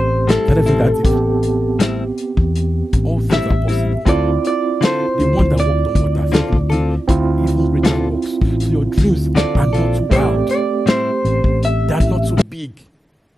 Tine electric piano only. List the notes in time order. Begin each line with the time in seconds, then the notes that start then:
Already playing: A3 C4 G4
1.03 B3 C4 G4
4.05 C4 E4 F4
7.08 C4 E4 F4
10.10 A3 C4 G4